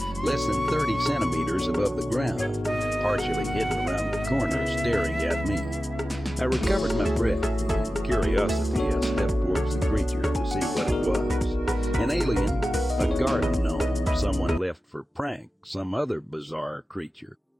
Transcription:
Already playing: F#1 E3 F#3 G#3 A3 E4 F#4 C#5
0.00 B5
0.15 C#6, shaker
0.24 B1 D3 B3 C#4 D4 F#4, shaker
0.29 D4 A4 C#5
0.41 shaker
0.53 shaker
0.68 cross-stick, shaker
0.79 shaker
1.06 cross-stick, shaker
1.21 shaker
1.32 shaker
1.48 shaker
1.58 B3 D4 F#4 A4 C#5, shaker
1.74 cross-stick, shaker
1.85 shaker
2.01 shaker
2.12 shaker
2.27 shaker
2.36 G#1 B2 G#3 B3 D#4 F#4 A#4 C#5, shaker
2.41 G#4 A#4
2.54 shaker
2.65 D#5, cross-stick, shaker
2.81 shaker
2.92 shaker
3.18 F#5, cross-stick, shaker
3.34 shaker
3.44 F#5, shaker
3.60 shaker
3.71 cross-stick, shaker
3.87 D#5, shaker
3.98 shaker
4.13 cross-stick, shaker
4.24 E5, shaker
4.40 shaker
4.49 C#2 C#3 E3 B3 C#4 E4, shaker
4.53 G#4 A#4
4.61 B4
4.66 shaker
4.77 shaker
4.93 cross-stick, shaker
5.04 shaker
5.20 shaker
5.31 cross-stick, shaker
5.46 shaker
5.57 shaker
5.72 shaker
5.83 shaker
5.99 cross-stick, shaker
6.10 snare, shaker
6.26 snare, shaker
6.37 shaker
6.52 snare, shaker
6.61 F#1 E3 A3 E4 F#4 G#4, kick, crash, shaker
6.66 G#4 C#5
6.79 shaker
6.90 cross-stick, shaker
7.05 C#2 G#4 A4 E5, shaker
7.16 kick, shaker
7.43 A1 G#4 A4 E5, cross-stick, shaker
7.58 shaker
7.69 F#1 G#4 A4 E5, kick, shaker
7.85 shaker
7.96 cross-stick, shaker
8.11 F#1 G#4 A4 E5, shaker
8.22 A3 E4 F#4 G#4 B4, kick, shaker
8.38 cross-stick, shaker
8.49 C#2 G#4 A4 E5, open hi-hat, shaker
8.65 shaker
8.73 B1 D3 B3 D4 F#4, kick, shaker
8.78 A4 C#5
8.91 shaker
9.02 snare, shaker
9.17 A1 D4 A4 C#5, cross-stick, shaker
9.29 kick, shaker
9.55 B1 D4 A4 C#5, cross-stick, shaker
9.71 shaker
9.82 C#2 D4 A4 C#5, kick, shaker
9.97 B1, shaker
10.08 shaker
10.23 C#2 D4 A4 C#5, cross-stick, shaker
10.35 G#5, kick, shaker
10.51 F#5, shaker
10.61 D4 A4 C#5, open hi-hat, shaker
10.77 D5, snare, shaker
10.86 G#1 B2 G#3 B3 D#4 F#4 A#4, kick, shaker
10.90 G#4 A#4
11.03 shaker
11.15 cross-stick, shaker
11.30 B1 F#4 A#4 B4, shaker
11.41 kick, shaker
11.68 A1 F#4 A#4 B4, cross-stick, shaker
11.83 shaker
11.94 G#1 F#4 A#4 B4, kick, shaker
12.10 shaker
12.21 cross-stick, shaker
12.36 G#1 F#4 A#4 B4, shaker
12.47 F5, kick, shaker
12.62 F#5, cross-stick, shaker
12.74 B1 F#4 A#4 B4, open hi-hat, shaker
12.89 D#5, shaker
12.98 C#2 C#3 E3 B3 D#4 E4 D#5, kick, shaker
13.03 G#4 B4
13.11 C#5
13.16 shaker
13.27 snare, shaker
13.42 A1 E4 B4 D#5, cross-stick, shaker
13.54 kick, shaker
13.69 shaker
13.80 B1 E4 B4 D#5, cross-stick, shaker
13.96 shaker
14.06 C#2 E4 B4 D#5, kick, shaker
14.22 B1, shaker
14.33 shaker
14.48 C#2 E4 B4 D#5, cross-stick, shaker

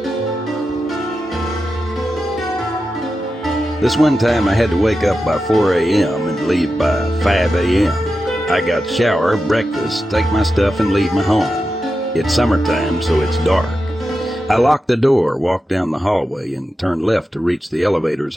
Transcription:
Already playing: A2 E3 A3
0.04 C4, tabla tin
0.18 A2
0.26 A4, tabla na
0.46 D4, tabla te
0.58 tabla te
0.69 tabla ke
0.76 E3, tabla te
0.89 E4, tabla na
1.11 A4
1.31 A3, tabla na, tabla ge
1.37 A3
1.54 A4
1.75 A4, tabla tin, tabla ge
1.96 A3 B3
2.16 G4, tabla te
2.28 tabla te
2.38 F#4, tabla ke
2.49 tabla te
2.58 A2 E4, tabla na
2.80 A4, tabla na
2.95 D4
3.01 C4, tabla tin
3.19 E3 A4
3.43 D4, tabla na, tabla ge
3.64 A4, tabla te
3.80 A3
3.85 E4, tabla na
4.27 A3, tabla na, tabla ge
4.39 A3
4.48 A4
4.69 A4, tabla tin, tabla ge
4.92 F#4
4.99 A2
5.11 G4, tabla te
5.22 tabla te
5.32 A4, tabla ke
5.43 tabla te
5.54 A3, tabla na
5.59 E3
5.74 A4
5.95 C4, tabla tin
6.16 A3 A4, tabla na
6.37 D4, tabla te
6.49 tabla te
6.59 A4, tabla ke
6.70 tabla te
6.78 A3 E4, tabla na, tabla ge
7.02 tabla ge
7.21 A3, tabla na, tabla ge
7.38 A2
7.64 A4, tabla tin, tabla ge
7.85 A4, tabla na
7.95 E3, tabla ke
8.06 G4, tabla te
8.16 tabla te
8.26 B4, tabla ke
8.37 tabla te
8.47 A4, tabla na
8.58 A3
8.68 A4
8.89 C4, tabla tin
9.11 A4
9.18 A3
9.31 D4, tabla te
9.42 tabla te
9.53 A4, tabla ke
9.62 tabla te
9.73 E4, tabla na
9.78 A2
10.15 A3, tabla na, tabla ge
10.35 E3 A4
10.56 A4, tabla tin, tabla ge
10.77 A4
10.96 A3 G4, tabla te
11.09 tabla te
11.19 F#4, tabla ke
11.30 tabla te
11.40 E4, tabla na
11.56 A3
11.82 C4, tabla tin
12.03 A4
12.15 A2
12.23 D4, tabla na, tabla ge
12.44 A4, tabla te
12.65 E4, tabla na, tabla ge
12.74 E3
12.85 A4, tabla te
13.06 A3, tabla na, tabla ge
13.28 A4
13.33 A3
13.48 A4, tabla tin, tabla ge
13.69 A4
13.89 A3 A4, tabla te
14.00 B3, tabla te
14.09 B3, tabla ke
14.21 tabla te
14.30 A4, tabla te
14.50 A2 A4, tabla te
14.71 C4

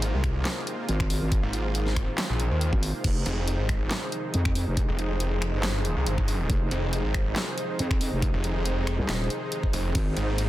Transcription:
Already playing: G#1 C3 D#3 G#3 A#3 D#4 F4 G#4 C5
0.02 closed hi-hat
0.14 C2
0.24 finger snap, kick, closed hi-hat
0.45 snare, clap, closed hi-hat
0.67 closed hi-hat
0.89 G#1, closed hi-hat
1.00 finger snap, kick
1.10 open hi-hat
1.22 G#1
1.32 kick, closed hi-hat
1.43 G#1
1.53 closed hi-hat
1.75 closed hi-hat
1.86 snare
1.96 finger snap, kick, closed hi-hat
2.18 finger snap, snare, clap, closed hi-hat
2.30 A#1
2.40 closed hi-hat
2.51 D#2
2.61 closed hi-hat
2.73 G#1, kick
2.83 open hi-hat
3.04 F1 C3 D#3 F3 G#3 D#4, kick, closed hi-hat, crash
3.26 F1, closed hi-hat
3.48 closed hi-hat
3.59 G#1
3.69 finger snap, kick, closed hi-hat
3.91 snare, clap, closed hi-hat
4.12 closed hi-hat
4.34 F2, closed hi-hat
4.45 finger snap, kick
4.55 open hi-hat
4.67 F1
4.77 kick, closed hi-hat
4.89 F1
4.99 closed hi-hat
5.20 closed hi-hat
5.42 finger snap, closed hi-hat
5.53 G1
5.63 finger snap, snare, clap, closed hi-hat
5.85 closed hi-hat
5.96 C2
6.07 G1, closed hi-hat
6.18 kick
6.28 open hi-hat
6.50 F1, kick, closed hi-hat
6.71 F1, closed hi-hat
6.93 closed hi-hat
7.04 G#1
7.14 finger snap, kick, closed hi-hat
7.36 snare, clap, closed hi-hat
7.58 closed hi-hat
7.79 F2, closed hi-hat
7.91 finger snap, kick
8.01 open hi-hat
8.12 F1
8.22 kick, closed hi-hat
8.34 F1
8.44 closed hi-hat
8.66 closed hi-hat
8.87 finger snap, closed hi-hat
8.99 C2
9.09 D#1, finger snap, snare, clap, closed hi-hat
9.30 closed hi-hat
9.52 closed hi-hat
9.63 kick
9.73 F1, open hi-hat
9.95 G#1 A#3, kick, closed hi-hat, ride
10.17 G#1, closed hi-hat
10.38 closed hi-hat, ride

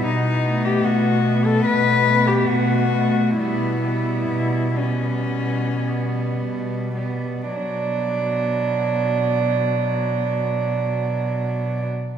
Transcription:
0.06 B2 D#4
0.44 A3 B3
0.65 G4
0.85 B2 F#4
1.24 A3 B3
1.45 A4
1.66 B2 B4
2.06 A3 B3
2.27 G4
2.48 B2 F#4
2.91 A3 B3
3.37 B2 G3 B3 E4
3.82 G3 B3
4.29 B2
4.76 G3 B3 C#4
5.28 B2
5.79 G3 B3
6.36 B2
6.95 G3 B3
7.54 B2 F#3 B3 D4

